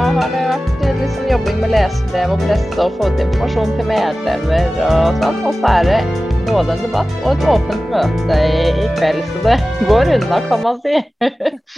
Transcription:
Already playing: E3 B3 D4 G4 B4 G5
0.04 E3, closed hi-hat
0.20 A4 A5, cross-stick, closed hi-hat
0.52 C#5, closed hi-hat
0.67 kick, closed hi-hat
0.82 A1 G3 B3 C#4 G4 A4 G5, kick, closed hi-hat
0.86 A4
0.98 closed hi-hat
1.14 closed hi-hat
1.30 F#1 A4 A5, kick, closed hi-hat
1.45 E1 G4 G5, cross-stick, closed hi-hat
1.62 closed hi-hat
1.76 kick, closed hi-hat
1.93 B1, cross-stick, closed hi-hat
2.08 F#4 F#5, muted fingered electric bass stroke, closed hi-hat
2.24 E2, closed hi-hat
2.38 G3 B3 C#4 E4 A4 E5, closed hi-hat
2.55 kick, closed hi-hat
2.71 cross-stick, closed hi-hat
3.00 C#2 G3 B3 C#4 A4, closed hi-hat
3.18 closed hi-hat
3.32 D2 F#3 A3 C#4 D4 A4 C#5, kick, closed hi-hat
3.64 closed hi-hat
3.80 E4 E5, closed hi-hat
3.96 D4 D5, cross-stick, closed hi-hat
4.12 closed hi-hat
4.27 muted fingered electric bass stroke, open hi-hat
4.43 C#2, cross-stick, closed hi-hat
4.58 F#4 F#5, kick, closed hi-hat
4.75 muted fingered electric bass stroke, closed hi-hat
4.88 D2 A3 C#4 D4 G4, kick, closed hi-hat
4.98 A4
5.05 closed hi-hat
5.21 G4 G5, cross-stick, closed hi-hat
5.37 closed hi-hat
5.52 closed hi-hat
5.68 kick, closed hi-hat
5.82 G1 F3 B3 F4 A4 F5, kick, closed hi-hat
5.99 closed hi-hat
6.15 closed hi-hat
6.31 B1 A4 A5, kick, closed hi-hat
6.45 A1 F4 F5, cross-stick, closed hi-hat
6.63 closed hi-hat
6.77 closed hi-hat
6.94 G1, cross-stick, closed hi-hat
7.09 E4 E5, muted fingered electric bass stroke, closed hi-hat
7.25 D2, closed hi-hat
7.38 F3 B3 D4 E4 A4 D5, closed hi-hat
7.55 kick, closed hi-hat
7.72 cross-stick, closed hi-hat
8.01 A1 F3 B3 E4 A4, closed hi-hat
8.18 closed hi-hat
8.33 C2 E3 C4 D4 B4 D5, kick, closed hi-hat
8.65 closed hi-hat
8.81 E4 E5, closed hi-hat
8.95 D4 D5, cross-stick, closed hi-hat
9.12 closed hi-hat
9.27 B4, muted fingered electric bass stroke, open hi-hat
9.43 B1, cross-stick, closed hi-hat
9.53 D5
9.58 F#4 C5 F#5, kick, closed hi-hat
9.74 closed hi-hat
9.88 C2 E3 C4 D4 C5, kick, closed hi-hat
10.05 C3, closed hi-hat
10.20 G4 D5 G5, cross-stick, closed hi-hat
10.37 closed hi-hat
10.52 open hi-hat

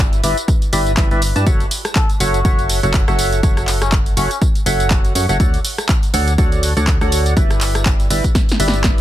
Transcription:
Already playing: G1 E4 G4 B4 D5 E5
0.13 closed hi-hat, tambourine
0.24 G1 E4 G4 B4 D5 E5, open hi-hat, tambourine
0.37 closed hi-hat, tambourine
0.48 kick, closed hi-hat, tambourine
0.62 closed hi-hat, tambourine
0.73 G1 E4 G4 B4 D5 E5, open hi-hat, tambourine
0.87 closed hi-hat, tambourine
0.97 G1 E4 G4 B4 D5 E5, kick, clap, closed hi-hat, tambourine
1.11 G1 E4 G4 B4 D5 E5, closed hi-hat, tambourine
1.22 open hi-hat, tambourine
1.36 G2 E4 G4 B4 D5 A5, closed hi-hat, tambourine
1.47 F#1 F#4 A4 C#5 E5 F#5, kick, closed hi-hat, tambourine
1.60 closed hi-hat, tambourine
1.71 open hi-hat, tambourine
1.85 cross-stick, closed hi-hat, tambourine
1.96 A4, kick, clap, closed hi-hat, tambourine
2.10 closed hi-hat, tambourine
2.20 F#1 F#4 A4 C#5 E5 F#5, open hi-hat, tambourine
2.34 closed hi-hat, tambourine
2.45 F#1 F#4 A4 C#5 E5 F#5, kick, closed hi-hat, tambourine
2.59 closed hi-hat, tambourine
2.69 open hi-hat, tambourine
2.83 F#1 F#4 A4 C#5 E5 F#5, closed hi-hat, tambourine
2.94 kick, clap, closed hi-hat, tambourine
3.08 F#1 F#4 A4 C#5 E5 F#5, cross-stick, closed hi-hat, tambourine
3.19 open hi-hat, tambourine
3.32 closed hi-hat, tambourine
3.43 F#1 F#4 A4 C#5 F#5, kick, closed hi-hat, tambourine
3.57 cross-stick, closed hi-hat, tambourine
3.68 clap, open hi-hat, tambourine
3.82 C#4, cross-stick, closed hi-hat, tambourine
3.92 kick, clap, closed hi-hat, tambourine
4.06 closed hi-hat, tambourine
4.17 F#1 C#4 F#4 A4 C#5 E5 F#5, open hi-hat, tambourine
4.31 C#4, closed hi-hat, tambourine
4.42 kick, closed hi-hat, tambourine
4.55 closed hi-hat, tambourine
4.66 F#1 F#4 A4 C#5 E5 F#5, open hi-hat, tambourine
4.80 closed hi-hat, tambourine
4.91 kick, clap, closed hi-hat, tambourine
5.05 closed hi-hat, tambourine
5.15 F#2 F#4 A4 C#5 E5 F#5, open hi-hat, tambourine
5.29 F#1 F#4 A4 C#5 E5 F#5, closed hi-hat, tambourine
5.40 D2 F#4 A4 C#5 D5 F#5, kick, closed hi-hat, tambourine
5.54 closed hi-hat, tambourine
5.65 open hi-hat, tambourine
5.78 cross-stick, closed hi-hat, tambourine
5.89 kick, clap, closed hi-hat, tambourine
6.03 closed hi-hat, tambourine
6.14 D2 F#4 A4 C#5 D5 F#5, open hi-hat, tambourine
6.28 closed hi-hat, tambourine
6.38 D2 F#4 A4 C#5 D5 F#5, kick, closed hi-hat, tambourine
6.52 closed hi-hat, tambourine
6.63 open hi-hat, tambourine
6.77 D2 F#4 A4 C#5 D5 F#5, closed hi-hat, tambourine
6.87 kick, clap, closed hi-hat, tambourine
7.01 D2 F#4 A4 C#5 D5 F#5, cross-stick, closed hi-hat, tambourine
7.12 open hi-hat, tambourine
7.26 closed hi-hat, tambourine
7.37 G1 E4 G4 B4 D5 E5, kick, closed hi-hat, tambourine
7.50 cross-stick, closed hi-hat, tambourine
7.61 clap, open hi-hat, tambourine
7.75 cross-stick, closed hi-hat, tambourine
7.86 kick, clap, closed hi-hat, tambourine
8.00 closed hi-hat, tambourine
8.10 G1 E4 G4 B4 D5 E5, open hi-hat, tambourine
8.24 kick, closed hi-hat, tambourine
8.35 kick, snare, closed hi-hat, tambourine
8.49 snare, closed hi-hat, tambourine
8.60 G1 E4 G4 B4 D5 E5, open hi-hat, tambourine
8.68 snare
8.74 closed hi-hat, tambourine
8.84 kick, snare, clap, closed hi-hat, tambourine

